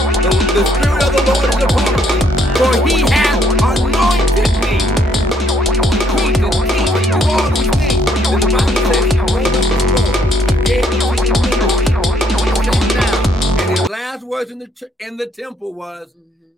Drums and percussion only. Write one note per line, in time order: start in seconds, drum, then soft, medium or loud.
0.14 closed hi-hat medium
0.23 closed hi-hat soft
0.31 kick loud
0.31 closed hi-hat medium
0.31 tambourine medium
0.40 snare medium
0.40 tambourine soft
0.49 snare loud
0.49 closed hi-hat loud
0.57 snare soft
0.66 snare soft
0.66 closed hi-hat medium
0.66 tambourine medium
0.75 closed hi-hat soft
0.83 kick loud
0.83 closed hi-hat loud
1.00 kick medium
1.00 closed hi-hat medium
1.00 tambourine medium
1.18 snare loud
1.18 closed hi-hat loud
1.26 snare medium
1.26 closed hi-hat soft
1.26 tambourine soft
1.35 closed hi-hat medium
1.35 tambourine medium
1.43 snare soft
1.52 closed hi-hat loud
1.61 closed hi-hat soft
1.69 kick loud
1.69 closed hi-hat medium
1.69 tambourine medium
1.78 snare medium
1.78 tambourine soft
1.86 snare medium
1.86 closed hi-hat loud
1.95 kick medium
1.95 snare medium
2.04 closed hi-hat medium
2.04 tambourine medium
2.09 snare medium
2.09 closed hi-hat soft
2.21 kick loud
2.21 closed hi-hat loud
2.38 kick medium
2.38 closed hi-hat medium
2.38 tambourine medium
2.55 snare loud
2.55 closed hi-hat loud
2.64 snare medium
2.64 closed hi-hat soft
2.73 closed hi-hat medium
2.73 tambourine medium
2.90 closed hi-hat loud
2.99 closed hi-hat soft
3.07 kick loud
3.07 closed hi-hat medium
3.07 tambourine medium
3.16 snare medium
3.16 tambourine soft
3.24 snare loud
3.24 closed hi-hat loud
3.33 snare medium
3.42 snare soft
3.42 closed hi-hat medium
3.42 tambourine medium
3.50 closed hi-hat soft
3.59 kick loud
3.59 closed hi-hat loud
3.76 kick medium
3.76 closed hi-hat medium
3.76 tambourine medium
3.93 snare loud
3.93 closed hi-hat loud
4.02 snare medium
4.02 closed hi-hat soft
4.02 tambourine soft
4.11 closed hi-hat medium
4.11 tambourine medium
4.19 snare soft
4.28 closed hi-hat medium
4.37 closed hi-hat soft
4.45 kick loud
4.45 closed hi-hat medium
4.45 tambourine medium
4.54 tambourine soft
4.62 snare loud
4.62 closed hi-hat medium
4.71 kick medium
4.80 closed hi-hat medium
4.80 tambourine medium
4.88 closed hi-hat soft
4.97 kick loud
4.97 closed hi-hat medium
5.14 kick medium
5.14 closed hi-hat medium
5.14 tambourine medium
5.31 snare loud
5.31 closed hi-hat medium
5.40 snare medium
5.40 closed hi-hat soft
5.49 closed hi-hat medium
5.49 tambourine medium
5.66 closed hi-hat medium
5.75 closed hi-hat soft
5.83 kick loud
5.83 closed hi-hat medium
5.83 tambourine medium
5.92 snare medium
6.00 snare loud
6.00 closed hi-hat medium
6.09 snare medium
6.18 snare soft
6.18 closed hi-hat medium
6.18 tambourine medium
6.26 closed hi-hat soft
6.35 kick loud
6.35 closed hi-hat medium
6.52 kick medium
6.52 closed hi-hat medium
6.52 tambourine medium
6.69 snare loud
6.69 closed hi-hat medium
6.78 snare medium
6.78 closed hi-hat soft
6.78 tambourine soft
6.87 closed hi-hat medium
6.87 tambourine medium
6.95 snare soft
7.04 closed hi-hat medium
7.12 closed hi-hat soft
7.21 kick loud
7.21 closed hi-hat medium
7.21 tambourine medium
7.30 tambourine soft
7.38 snare loud
7.38 closed hi-hat medium
7.47 kick medium
7.56 closed hi-hat medium
7.56 tambourine medium
7.64 closed hi-hat soft
7.73 kick loud
7.73 closed hi-hat medium
7.90 kick medium
7.90 closed hi-hat medium
7.90 tambourine medium
8.07 snare loud
8.07 closed hi-hat medium
8.16 snare medium
8.16 closed hi-hat soft
8.25 closed hi-hat medium
8.25 tambourine medium
8.42 closed hi-hat medium
8.50 closed hi-hat soft
8.59 kick loud
8.59 closed hi-hat medium
8.59 tambourine medium
8.68 snare medium
8.68 tambourine soft
8.76 snare loud
8.76 closed hi-hat medium
8.85 snare soft
8.94 snare soft
8.94 closed hi-hat medium
8.94 tambourine medium
9.02 closed hi-hat soft
9.11 kick loud
9.11 closed hi-hat medium
9.28 kick medium
9.28 closed hi-hat medium
9.28 tambourine medium
9.45 snare loud
9.45 closed hi-hat medium
9.54 snare medium
9.54 closed hi-hat soft
9.54 tambourine soft
9.62 closed hi-hat medium
9.62 tambourine medium
9.71 snare soft
9.80 closed hi-hat medium
9.88 closed hi-hat soft
9.97 kick loud
9.97 closed hi-hat medium
9.97 tambourine medium
10.06 tambourine soft
10.14 snare loud
10.14 closed hi-hat medium
10.23 kick medium
10.31 closed hi-hat medium
10.31 tambourine medium
10.40 closed hi-hat soft
10.49 kick loud
10.49 closed hi-hat loud
10.66 kick medium
10.66 closed hi-hat medium
10.66 tambourine medium
10.83 snare loud
10.83 closed hi-hat loud
10.92 snare medium
10.92 closed hi-hat soft
11.00 closed hi-hat medium
11.00 tambourine medium
11.18 closed hi-hat loud
11.26 closed hi-hat soft
11.35 kick loud
11.35 closed hi-hat medium
11.35 tambourine medium
11.44 snare medium
11.44 tambourine soft
11.52 snare loud
11.52 closed hi-hat loud
11.61 snare soft
11.69 snare soft
11.69 closed hi-hat medium
11.69 tambourine medium
11.78 closed hi-hat soft
11.86 kick loud
11.86 closed hi-hat loud
12.04 kick medium
12.04 closed hi-hat medium
12.04 tambourine medium
12.21 snare loud
12.21 closed hi-hat loud
12.30 snare medium
12.30 closed hi-hat soft
12.30 tambourine soft
12.38 closed hi-hat medium
12.38 tambourine medium
12.47 snare soft
12.55 closed hi-hat loud
12.64 closed hi-hat soft
12.73 kick loud
12.73 closed hi-hat medium
12.73 tambourine medium
12.81 snare medium
12.81 tambourine soft
12.90 snare medium
12.90 closed hi-hat loud
12.98 kick medium
12.98 snare medium
13.07 closed hi-hat medium
13.07 tambourine medium
13.13 snare loud
13.13 closed hi-hat soft
13.24 kick loud
13.24 closed hi-hat loud
13.42 closed hi-hat medium
13.42 tambourine medium
13.59 snare loud
13.59 closed hi-hat loud
13.68 closed hi-hat soft
13.76 closed hi-hat medium
13.76 tambourine medium